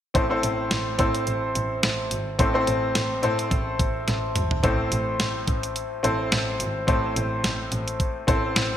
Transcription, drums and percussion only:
0.15 kick, closed hi-hat
0.43 closed hi-hat
0.71 snare, closed hi-hat
0.99 kick, closed hi-hat
1.15 closed hi-hat
1.27 closed hi-hat
1.55 closed hi-hat
1.83 snare, closed hi-hat
2.11 closed hi-hat
2.39 kick, closed hi-hat
2.67 closed hi-hat
2.95 snare, closed hi-hat
3.23 closed hi-hat
3.39 closed hi-hat
3.51 kick, closed hi-hat
3.79 kick, closed hi-hat
4.08 snare, closed hi-hat
4.36 closed hi-hat, mid tom
4.51 floor tom
4.64 kick, closed hi-hat
4.92 closed hi-hat
5.20 snare, closed hi-hat
5.47 kick, closed hi-hat
5.63 closed hi-hat
5.76 closed hi-hat
6.04 closed hi-hat
6.32 snare, closed hi-hat
6.60 closed hi-hat
6.88 kick, closed hi-hat
7.16 closed hi-hat
7.44 snare, closed hi-hat
7.72 closed hi-hat
7.88 closed hi-hat
8.00 kick, closed hi-hat
8.28 kick, closed hi-hat
8.56 snare, closed hi-hat

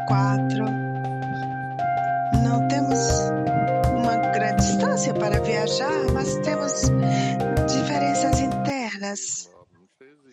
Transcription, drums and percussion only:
2.34 cajon bass
2.92 cajon slap
3.10 cajon bass
3.84 cajon bass
4.04 cajon slap
4.59 cajon bass
5.34 cajon bass
6.08 cajon bass
6.28 cajon slap
6.84 cajon bass
7.40 cajon slap
7.57 cajon bass
8.33 cajon bass
8.51 cajon slap

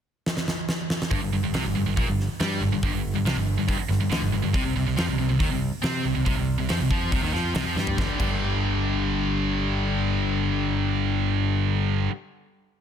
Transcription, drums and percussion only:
0.26 snare
0.37 snare
0.48 snare
0.69 snare
0.90 snare
1.02 snare
1.11 kick, open hi-hat
1.54 snare, open hi-hat
1.97 kick, open hi-hat
2.20 snare
2.40 snare, open hi-hat
2.83 kick, open hi-hat
3.26 snare, open hi-hat
3.69 kick, open hi-hat
3.91 snare
4.12 snare, open hi-hat
4.54 kick, open hi-hat
4.98 snare, open hi-hat
5.40 kick, open hi-hat
5.83 snare, open hi-hat
6.26 kick, open hi-hat
6.69 snare, open hi-hat
6.91 kick
7.12 kick, open hi-hat
7.35 snare
7.55 snare, open hi-hat
7.78 snare
7.87 floor tom
7.98 kick, snare
8.20 kick, crash

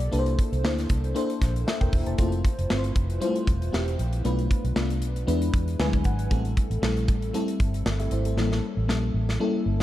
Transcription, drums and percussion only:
0.00 closed hi-hat
0.13 closed hi-hat
0.26 closed hi-hat
0.39 kick, closed hi-hat
0.53 closed hi-hat
0.65 snare
0.78 snare, closed hi-hat
0.89 kick, closed hi-hat
1.04 closed hi-hat
1.16 closed hi-hat
1.30 closed hi-hat
1.42 kick, snare, closed hi-hat
1.56 closed hi-hat
1.68 snare
1.81 kick, closed hi-hat
1.93 kick, open hi-hat
2.06 closed hi-hat
2.18 kick, closed hi-hat
2.32 closed hi-hat
2.45 kick, closed hi-hat
2.59 closed hi-hat
2.70 snare
2.84 closed hi-hat
2.96 kick, closed hi-hat
3.10 closed hi-hat
3.22 closed hi-hat
3.36 closed hi-hat
3.47 kick, closed hi-hat
3.62 closed hi-hat
3.74 snare
3.88 closed hi-hat
3.99 closed hi-hat
4.13 closed hi-hat
4.25 closed hi-hat
4.39 closed hi-hat
4.51 kick, closed hi-hat
4.65 closed hi-hat
4.76 snare
4.90 closed hi-hat
5.02 closed hi-hat
5.16 closed hi-hat
5.28 closed hi-hat
5.42 closed hi-hat
5.54 kick, closed hi-hat
5.68 closed hi-hat
5.80 snare
5.93 kick, closed hi-hat
6.04 kick, closed hi-hat
6.19 closed hi-hat
6.31 kick, closed hi-hat
6.45 closed hi-hat
6.57 kick, closed hi-hat
6.71 closed hi-hat
6.83 snare
6.97 closed hi-hat
7.08 kick, closed hi-hat
7.22 closed hi-hat
7.34 closed hi-hat
7.48 closed hi-hat
7.60 kick, closed hi-hat
7.74 closed hi-hat
7.86 snare
8.00 closed hi-hat
8.11 closed hi-hat
8.25 closed hi-hat
8.38 snare
8.52 snare
8.89 snare
9.29 snare

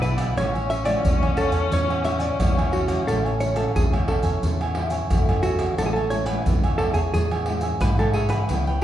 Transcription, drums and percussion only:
0.02 pandeiro, maracas
0.18 pandeiro, tamborim, maracas
0.37 pandeiro, tamborim, maracas, surdo
0.55 pandeiro, maracas
0.70 pandeiro, maracas
0.85 pandeiro, tamborim, maracas
1.05 pandeiro, maracas, surdo
1.23 pandeiro, tamborim, maracas
1.37 pandeiro, tamborim, maracas
1.52 pandeiro, maracas
1.72 pandeiro, maracas, surdo
1.90 pandeiro, tamborim, maracas
2.04 pandeiro, tamborim, maracas
2.20 pandeiro, maracas
2.40 pandeiro, tamborim, maracas, surdo
2.59 pandeiro, tamborim, maracas
2.73 pandeiro
2.88 pandeiro, tamborim, maracas
3.08 pandeiro, tamborim, maracas, surdo
3.26 pandeiro, maracas
3.40 pandeiro, maracas
3.56 pandeiro, tamborim, maracas
3.76 pandeiro, maracas, surdo
3.94 pandeiro, tamborim, maracas
4.08 pandeiro, tamborim, surdo
4.23 pandeiro, maracas
4.43 pandeiro, maracas, surdo
4.61 pandeiro, tamborim, maracas
4.75 pandeiro, tamborim
4.90 pandeiro, maracas
5.10 pandeiro, tamborim, maracas, surdo
5.29 pandeiro, tamborim, maracas
5.43 pandeiro, maracas
5.59 pandeiro, tamborim, maracas
5.78 pandeiro, tamborim, maracas, surdo
5.96 pandeiro, maracas
6.10 pandeiro, maracas
6.26 pandeiro, tamborim, maracas
6.46 pandeiro, maracas, surdo
6.64 pandeiro, tamborim, maracas
6.79 pandeiro, tamborim
6.94 pandeiro, maracas
7.14 pandeiro, maracas, surdo
7.31 pandeiro, tamborim, maracas
7.46 pandeiro, tamborim
7.61 pandeiro, maracas
7.81 pandeiro, tamborim, maracas, surdo
7.99 pandeiro, tamborim, maracas
8.14 pandeiro
8.29 pandeiro, tamborim, maracas
8.49 pandeiro, tamborim, maracas, surdo
8.67 pandeiro, maracas

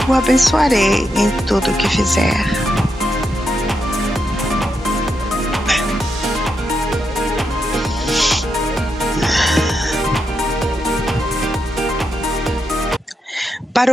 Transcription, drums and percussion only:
0.00 kick, clap, closed hi-hat, ride, shaker
0.12 closed hi-hat, shaker
0.24 open hi-hat, shaker
0.35 closed hi-hat, shaker
0.46 kick, closed hi-hat, ride, shaker
0.58 closed hi-hat, shaker
0.70 open hi-hat, shaker
0.81 closed hi-hat, shaker
0.93 kick, clap, closed hi-hat, ride, shaker
1.04 closed hi-hat, shaker
1.16 open hi-hat, shaker
1.28 closed hi-hat, shaker
1.39 kick, closed hi-hat, ride, shaker
1.51 closed hi-hat, shaker
1.62 open hi-hat, shaker
1.74 closed hi-hat, shaker
1.85 kick, clap, closed hi-hat, ride, shaker
1.97 closed hi-hat, shaker
2.08 open hi-hat, shaker
2.20 closed hi-hat, shaker
2.31 kick, closed hi-hat, ride, shaker
2.43 closed hi-hat, shaker
2.54 open hi-hat, shaker
2.66 closed hi-hat, shaker
2.77 kick, clap, closed hi-hat, ride, shaker
2.89 closed hi-hat, shaker
3.00 open hi-hat, shaker
3.12 closed hi-hat, shaker
3.23 kick, closed hi-hat, ride, shaker
3.35 closed hi-hat, shaker
3.46 open hi-hat, shaker
3.58 closed hi-hat, shaker
3.69 kick, clap, closed hi-hat, ride, shaker
3.81 closed hi-hat, shaker
3.93 open hi-hat, shaker
4.04 closed hi-hat, shaker
4.16 kick, closed hi-hat, ride, shaker
4.27 closed hi-hat, shaker
4.39 clap, open hi-hat, shaker
4.50 closed hi-hat, shaker
4.62 kick, clap, closed hi-hat, ride, shaker
4.73 closed hi-hat, shaker
4.85 open hi-hat, shaker
4.97 closed hi-hat, shaker
5.08 kick, closed hi-hat, ride, shaker
5.20 closed hi-hat, shaker
5.31 open hi-hat, shaker
5.43 closed hi-hat, shaker
5.54 kick, snare, clap, closed hi-hat, ride, shaker
5.66 snare, closed hi-hat, shaker
5.77 open hi-hat, shaker
5.89 snare, closed hi-hat, shaker
6.00 kick, closed hi-hat, ride, crash, shaker
6.12 closed hi-hat, shaker
6.23 open hi-hat, shaker
6.35 closed hi-hat, shaker
6.46 kick, clap, closed hi-hat, ride, shaker
6.58 closed hi-hat, shaker
6.70 open hi-hat, shaker
6.81 closed hi-hat, shaker
6.93 kick, closed hi-hat, ride, shaker
7.04 closed hi-hat, shaker
7.16 open hi-hat, shaker
7.27 closed hi-hat, shaker
7.39 kick, clap, closed hi-hat, ride, shaker
7.50 closed hi-hat, shaker
7.62 open hi-hat, shaker
7.73 closed hi-hat, shaker
7.85 kick, closed hi-hat, ride, shaker
7.97 closed hi-hat, shaker
8.08 open hi-hat, shaker
8.20 closed hi-hat, shaker
8.31 kick, clap, closed hi-hat, ride, shaker
8.43 closed hi-hat, shaker
8.54 open hi-hat, shaker
8.66 closed hi-hat, shaker
8.77 kick, closed hi-hat, ride, shaker
8.89 closed hi-hat, shaker
9.00 open hi-hat, shaker
9.12 closed hi-hat, shaker
9.23 kick, clap, closed hi-hat, ride, shaker
9.35 closed hi-hat, shaker
9.46 open hi-hat, shaker
9.58 closed hi-hat, shaker
9.69 kick, closed hi-hat, ride, shaker
9.81 closed hi-hat, shaker
9.93 open hi-hat, shaker
10.04 closed hi-hat, shaker
10.16 kick, clap, closed hi-hat, ride, shaker
10.27 closed hi-hat, shaker
10.39 open hi-hat, shaker
10.50 closed hi-hat, shaker
10.62 kick, closed hi-hat, ride, shaker
10.73 closed hi-hat, shaker
10.85 open hi-hat, shaker
10.96 closed hi-hat, shaker
11.08 kick, clap, closed hi-hat, ride, shaker
11.20 closed hi-hat, shaker
11.31 open hi-hat, shaker
11.43 closed hi-hat, shaker
11.54 kick, closed hi-hat, ride, shaker
11.66 closed hi-hat, shaker
11.77 open hi-hat, shaker
11.89 closed hi-hat, shaker
12.00 kick, clap, closed hi-hat, ride, shaker
12.12 closed hi-hat, shaker
12.23 open hi-hat, shaker
12.35 closed hi-hat, shaker
12.46 kick, closed hi-hat, ride, shaker
12.58 closed hi-hat, shaker
12.70 open hi-hat, shaker
12.81 closed hi-hat, shaker
12.92 kick, clap, closed hi-hat, ride, shaker

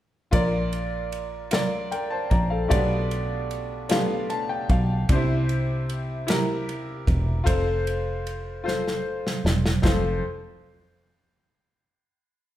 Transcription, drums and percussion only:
0.33 kick, ride bell
0.73 ride bell
1.12 ride bell
1.51 snare, ride bell
1.92 ride bell
2.31 kick, ride bell
2.71 kick, ride bell
3.11 ride bell
3.51 ride bell
3.89 snare, ride bell
4.30 ride bell
4.69 kick, ride bell
5.09 kick, ride bell
5.49 ride bell
5.89 ride bell
6.28 snare, ride bell
6.69 ride bell
7.07 kick, ride bell
7.47 kick, ride bell
7.87 ride bell
8.27 ride bell
8.68 snare
8.88 snare
9.27 snare
9.46 snare
9.66 snare
9.84 kick, snare

